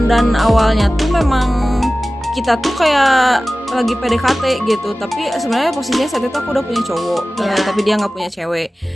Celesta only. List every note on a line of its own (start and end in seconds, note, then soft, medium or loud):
0.00 0.16 F6 medium
0.18 0.37 D#6 loud
0.39 0.58 C#6 medium
0.59 0.78 D#6 medium
0.80 1.09 C6 medium
1.11 1.30 C#6 medium
1.31 1.40 C6 medium
1.41 1.61 C6 medium
1.62 1.81 G#5 medium
1.82 2.02 A#5 loud
2.03 2.22 G#5 medium
2.24 2.62 A#5 medium
2.65 2.84 C#6 medium
2.85 3.04 C#6 medium
3.06 3.44 F6 medium
3.47 3.66 D#6 loud
3.67 3.87 C#6 medium
3.88 4.07 D#6 medium
4.09 4.38 C#6 medium
4.40 4.59 D#6 medium
4.60 4.69 C#6 medium
4.70 4.89 C#6 medium
5.11 5.30 A5 loud
5.32 5.51 F5 medium
5.52 5.91 A5 medium
5.94 6.13 C6 medium
6.14 6.33 C6 medium
6.35 6.73 F6 medium
6.76 6.95 D#6 loud
6.96 7.15 C#6 medium
7.17 7.36 D#6 medium
7.38 7.66 C6 medium
7.68 7.87 C#6 medium
7.89 7.98 C6 medium
7.99 8.18 C6 medium
8.20 8.27 A5 medium